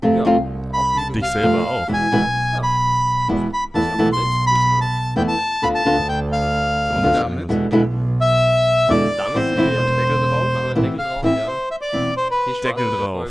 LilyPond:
<<
  \new Staff \with { instrumentName = "Bandoneon" } { \time 4/4 \key a \minor \tempo 4 = 129 r4. b''8 a''8 f''4. | gis''4. b''4. r8 b''8 | a''8. c'''8. b''8. a''8. g''16 a''8. | b''16 a''8. g''8 f''2 r8 |
r4. e''4. d''4 | c''2. r8 f''8 | e''8 c''8 e''16 d''8. c''16 b'8. c''16 b'8. | }
  \new Staff \with { instrumentName = "Nylon-string guitar" } { \time 4/4 \key a \minor <c f a c' f'>8 <c f a c' f'>8 r2 <c f a c' f'>8 r8 | <b, e gis b e'>8 <b, e gis b e'>8 r2 <b, e gis b e'>8 r8 | <e a b e'>8 <e a b e'>8 r2 <e a b e'>8 r8 | <d b d' f'>8 <d b d' f'>8 r2 <d b d' f'>8 r8 |
<b, d gis b e'>8 <b, d gis b e'>8 r2 <b, d gis b e'>8 r8 | <e b c' e'>8 <e b c' e'>8 r2 <e b c' e'>8 r8 | <e b c' e'>8 r4 <e b c' e'>8 r2 | }
  \new Staff \with { instrumentName = "Double bass" } { \clef bass \time 4/4 \key a \minor f,8 c,2~ c,8 f,8 r8 | e,8 b,,2~ b,,8 e,8 r8 | e,8 b,,2~ b,,8 e,8 r8 | d,8 d,2~ d,8 d,8 r8 |
e,8 b,,2~ b,,8 e,8 r8 | a,,8 e,,2~ e,,8 a,,8 r8 | a,,8 r4 e,,8 r4. dis,8 | }
>>